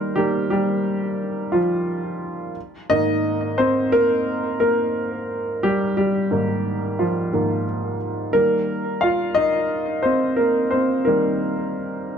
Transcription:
Already playing: D#3 G3 A#3 C4 A#4 C5
0.16 D#3 G3 A#3 G4
0.50 G3 G4
1.52 F3 F4
2.90 G#2 D#3 A#3 D#4 D#5
3.58 C4 C5
3.92 A#3 A#4
4.60 A#3 A#4
5.63 G3 G4
5.97 G3 G4
6.31 G#2 D#3 A#3
6.99 F3 F4
7.33 G#2 D#3 A#3
8.33 D#3 G3 A#3 A#4
9.01 F4 F5
9.34 D#4 D#5
10.03 C4 C5
10.37 A#3 A#4
10.71 C4 C5
11.05 D#3 G3 A#3 A#4

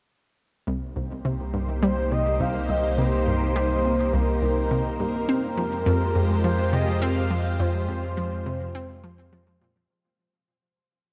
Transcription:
0.67 C2 A#3 D#4 G4 C5
0.96 C2
1.25 C3
1.54 G2
1.82 G3 C5
2.12 C3 D#5
2.40 C2 F5
2.69 C2 D#5
2.98 C3 C5
3.27 G2
3.56 G3
3.85 C3
4.13 C2 A#4
4.42 C2
4.71 C3
4.99 G2 A#4
5.29 F2 G#3 C4 F4 G4 C5
5.57 F3
5.86 F2
6.15 F2
6.44 F3 C5
6.73 C3 D#5
7.02 C4 F5
7.31 F3
7.59 F2 C5
7.89 F2
8.17 F3
8.46 C3
8.75 C4
9.04 F3
9.33 F3
9.61 A#2

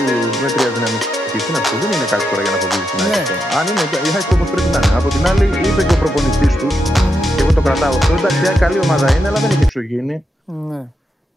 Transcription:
Already playing: A#5
0.06 G#3 C#4 F4 G#4 A#4, shaker
0.22 shaker
0.33 C#4 G#4 A#4, open hi-hat
0.49 shaker
0.59 clap, shaker
0.75 shaker
0.87 open hi-hat
1.01 cross-stick, shaker
1.07 D#5
1.13 C#4 G#4 A#4 C#5, shaker
1.28 shaker
1.39 G#3 C#4 F4 A#4 C#5, open hi-hat
1.54 C#4 G#4 C#5, shaker
1.66 G#3 C#4 F4 G#4, clap, shaker
1.81 shaker
1.93 D#5, open hi-hat
2.08 shaker
2.18 G#3 C#4 F4 G#4 A#4 C5 C#5, shaker
2.35 shaker
2.45 C#4 G#4 A#4, open hi-hat
2.61 shaker
2.72 clap, shaker
2.88 shaker
2.99 open hi-hat
3.14 cross-stick, shaker
3.25 C#4 G#4 A#4 F5, shaker
3.41 shaker
3.51 F5, clap, open hi-hat
3.66 G#3 C#4 F4 G#4 A#4, shaker
3.78 clap, shaker
3.93 cross-stick, shaker
4.05 C#5, open hi-hat
4.20 shaker
4.31 D#2 F#3 C#4 D#4 F#4 A#4 C#5 G#5, kick, shaker
4.47 shaker
4.58 D#1, open hi-hat
4.72 D#1, muted clean electric guitar stroke, shaker
4.84 D#2, muted clean electric guitar stroke, kick, clap, shaker
5.00 shaker
5.11 D#1, open hi-hat
5.26 D#1, cross-stick, shaker
5.37 D#2 F5, kick, shaker
5.52 C#4 D#4 F#4 C#5, shaker
5.63 D#1 F#3 C#4 D#4 A#4 D#5, open hi-hat
5.79 D#1, shaker
5.90 D#2 F#3 C#4 D#4 F#4 G#4, kick, clap, shaker
6.06 shaker
6.17 D#1 C#5, open hi-hat
6.32 D#1, shaker
6.43 D#2 F#3 C#4 D#4 F#4 A#4 C5, kick, shaker
6.59 shaker
6.70 D#1 A#4, open hi-hat
6.85 D#1, muted clean electric guitar stroke, shaker
6.96 D#2, kick, clap, shaker
7.12 shaker
7.24 D#1, open hi-hat
7.38 D#1, cross-stick, shaker
7.50 D#2, kick, shaker
7.65 C#4 D#4 F#4 A#4, shaker
7.76 D#1 F#3 C#4 D#4 A#4, clap, open hi-hat
7.92 D#1 C5, shaker
8.03 D#2 F3 C#4 D#4 F#4 A#4, kick, clap, shaker
8.13 G#4
8.18 A#4, cross-stick, shaker
8.29 C#3 C#4 D#4 F4 C5, open hi-hat
8.45 C#3, shaker
8.55 C#2 F3 C#4 D#4 C5, kick, shaker
8.72 shaker
8.83 C#3, open hi-hat
8.97 C#3, muted clean electric guitar stroke, shaker
9.09 C#2, muted clean electric guitar stroke, kick, clap, shaker
9.25 shaker
9.36 C#3, open hi-hat
9.51 C#3, cross-stick, shaker
9.62 C#2, kick, shaker

